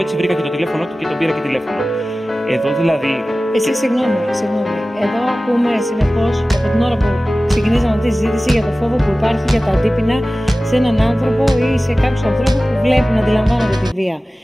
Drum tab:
CP |----------------|----------------|----------------|----x-------x---|
SD |----------------|----------------|----------------|----o-------oo--|
BD |----------------|----------------|----------------|o---o---o---o-o-|

CP |----x-------x---|----x-------x---|----x-----------|
SD |----o-------oo--|----o-------oo--|----o-------oooo|
BD |----o---o---o-o-|----o---o---o---|o---o---o---o---|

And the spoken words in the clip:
έτσι βρήκα και το τηλέφωνο του και τον πήρα και τηλέφωνο. Εδώ δηλαδή. Εσύ, συγγνώμη, συγγνώμη. Εδώ ακούμε συνεχώς από την ώρα που ξεκινήσαμε αυτή τη συζήτηση για το φόβο που υπάρχει για τα αντίπεινα σε έναν άνθρωπο ή σε κάποιους ανθρώπους που βλέπουν, αντιλαμβάνονται τη βία.